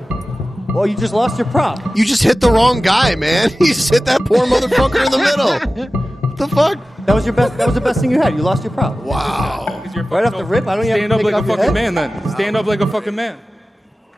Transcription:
0.10 taiko, taiko low-mid, taiko high, high woodblock
0.28 taiko low-mid
0.40 taiko low-mid
0.57 taiko high
0.68 taiko low-mid, taiko high, high woodblock
0.98 taiko low-mid
1.15 taiko high
1.27 taiko low-mid, taiko high, high woodblock
1.46 taiko low-mid
1.57 taiko low-mid, high woodblock
1.74 taiko high
1.85 taiko high, high woodblock
2.33 taiko high
2.44 taiko, taiko mid, taiko high, high woodblock
2.62 taiko mid
2.74 taiko mid
2.90 taiko high
3.02 taiko, taiko mid, taiko high, high woodblock
3.32 taiko mid
3.60 taiko mid, taiko high, high woodblock
3.79 taiko mid
3.90 taiko mid, high woodblock
4.08 taiko high
4.19 taiko high, high woodblock
4.49 taiko
4.66 taiko high
4.78 taiko, taiko low-mid, taiko high, high woodblock
5.07 taiko rim
5.25 taiko high
5.36 taiko high, high woodblock
5.65 taiko
5.82 taiko high
5.94 taiko, taiko low-mid, taiko high, high woodblock
6.23 taiko low-mid, high woodblock
6.40 taiko high
6.52 taiko low-mid, taiko high, high woodblock
6.98 taiko high
7.09 taiko, taiko low-mid, taiko mid, taiko high, high woodblock
7.39 taiko low-mid, taiko mid
7.67 taiko, taiko low-mid, taiko mid, taiko high, high woodblock
7.96 taiko low-mid, taiko mid, taiko high
8.13 taiko high
8.25 taiko low-mid, taiko mid, taiko high, high woodblock
8.42 taiko low-mid, taiko mid
8.54 taiko low-mid, taiko mid, high woodblock
8.71 taiko high
8.82 taiko low-mid, taiko mid, taiko high, high woodblock
9.10 taiko, taiko low-mid, taiko mid
9.28 taiko high
9.39 taiko, taiko low-mid, taiko high, high woodblock
9.67 taiko rim, taiko high
9.85 taiko high
9.96 taiko low-mid, taiko high, high woodblock
10.25 taiko low-mid, taiko high, high woodblock
10.43 taiko low-mid
10.54 taiko low-mid, taiko high, high woodblock
10.83 taiko low-mid, taiko high
11.00 taiko high, high woodblock
11.11 taiko low-mid, taiko high, high woodblock
11.40 taiko low-mid, high woodblock
11.56 taiko high
11.67 taiko, taiko mid, taiko high, high woodblock
11.97 taiko rim
12.14 taiko high
12.25 taiko mid, taiko high, high woodblock
12.53 taiko mid, taiko high, high woodblock
12.71 taiko mid, taiko high
12.82 taiko mid, taiko high, high woodblock

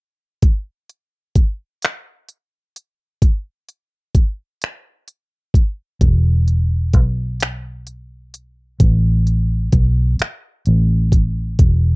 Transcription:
0.42 kick, closed hi-hat
0.90 closed hi-hat
1.35 kick, closed hi-hat
1.82 finger snap, closed hi-hat
2.29 closed hi-hat
2.76 closed hi-hat
3.22 kick, closed hi-hat
3.69 closed hi-hat
4.15 kick, closed hi-hat
4.62 finger snap, closed hi-hat
5.08 closed hi-hat
5.54 kick, closed hi-hat
6.01 E1, kick, closed hi-hat
6.48 closed hi-hat
6.93 B1, kick, closed hi-hat
7.40 finger snap, closed hi-hat
7.87 closed hi-hat
8.34 closed hi-hat
8.80 A1, kick, closed hi-hat
9.27 closed hi-hat
9.72 B1, kick, closed hi-hat
10.19 finger snap, muted fingered electric bass stroke, closed hi-hat
10.66 A1, closed hi-hat
11.12 kick, closed hi-hat
11.59 E1, kick, closed hi-hat

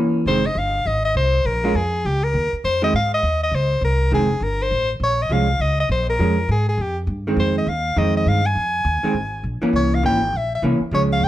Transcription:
Already playing: E3 A#3 C#4
0.26 F1 D#3 G#3 C4 C5
0.46 D#5
0.55 G1 F5
0.85 G#1 D#5
1.05 D#5
1.15 C2 C5
1.45 A#1 A#4
1.64 G#3 C#4 F4
1.74 F2 G#4
2.05 C#2 G4
2.24 A#4
2.34 D#2
2.52 muted upright bass stroke
2.64 F2 C5
2.82 D#3 G#3 C4 D#5
2.94 G#2 F5
3.14 D#5
3.23 D#2
3.43 D#5
3.52 C#2 C5
3.81 C2 A#4
4.11 F1 D#3 G#3 C4 G#4
4.40 G1 A#4
4.62 C5
4.71 A1
5.00 A#1 C#5
5.22 D#5
5.29 C2 F3 G#3 C#4 F5
5.59 C#2 D#5
5.80 D#5
5.89 A#1 C5
6.10 A#4
6.19 F2 F3 G#3 C#4
6.48 G#2 G#4
6.69 G#4
6.77 F2 G4
7.07 G2
7.27 D#3 G#3 C4
7.36 F2 C5
7.57 D#5
7.66 D#2 F5
7.96 F2 D#3 G#3 C4 D#5
8.17 D#5
8.26 G2 F5
8.46 G#5
8.55 F2
8.85 D#2
9.03 D#3 G#3 C4
9.14 G#1
9.43 A#1
9.62 E3 A#3 C#4, muted upright bass stroke
9.73 C2 C#5
9.95 F5
10.03 G#1 E3 A#3 C#4 G5
10.33 A#1 E5
10.55 E5
10.62 C2 E3 A#3 C#4
10.80 muted upright bass stroke
10.91 C#2 F3 G#3 C#4 C#5
11.13 F5
11.21 D#2 G5

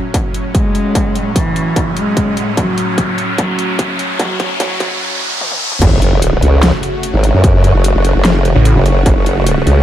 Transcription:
Already playing: A2 F#3 C#4, riser
0.14 kick, closed hi-hat
0.34 closed hi-hat
0.55 G#3, kick, closed hi-hat
0.75 closed hi-hat
0.95 kick, closed hi-hat
1.15 closed hi-hat
1.36 E3, kick, closed hi-hat
1.56 closed hi-hat
1.76 kick, closed hi-hat
1.97 G#3, closed hi-hat
2.17 kick, closed hi-hat
2.37 closed hi-hat
2.57 F#3, kick, closed hi-hat
2.78 closed hi-hat
2.98 kick, closed hi-hat
3.18 closed hi-hat
3.38 F#3, kick, closed hi-hat
3.59 closed hi-hat
3.79 kick, closed hi-hat
3.99 closed hi-hat
4.19 F#3, kick, closed hi-hat
4.40 kick, closed hi-hat
4.60 F#3, kick, closed hi-hat
4.80 kick, closed hi-hat
5.41 high tom
5.51 high tom
5.72 mid tom
5.82 F#1 C#3 A3 F#4, kick, closed hi-hat, crash, impact
6.02 closed hi-hat
6.22 closed hi-hat
6.42 C#2, closed hi-hat
6.63 snare, closed hi-hat
6.83 closed hi-hat
7.03 closed hi-hat
7.14 G#1
7.24 closed hi-hat
7.34 F#2
7.44 kick, closed hi-hat
7.64 closed hi-hat
7.74 F#1
7.84 closed hi-hat
7.95 F#1
8.05 closed hi-hat
8.15 F#1
8.25 snare, closed hi-hat
8.45 closed hi-hat
8.56 A1
8.65 closed hi-hat
8.76 F#1
8.86 closed hi-hat
9.06 F#1, kick, closed hi-hat
9.26 closed hi-hat
9.47 closed hi-hat
9.67 C#2, closed hi-hat

